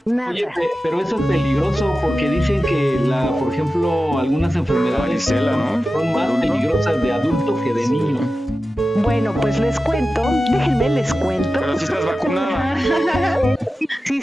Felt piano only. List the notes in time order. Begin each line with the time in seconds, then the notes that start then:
1.18 C#4
1.78 G#4
2.06 B3
2.63 G#4
2.93 C#4
3.22 C#4
3.80 A4
4.11 C#4
4.68 A4
4.97 C#4
5.27 C4
5.86 G#4
6.14 C4
6.74 G#4
7.02 C#4
7.31 C#4
7.90 A4
8.19 C#4
8.77 A4
9.06 C#4
9.35 C#4
9.93 G#4
10.22 B3
10.80 G#4
11.09 C#4
11.39 C#4
11.97 A4
12.26 C#4
12.84 A4
13.13 C#4
13.43 C4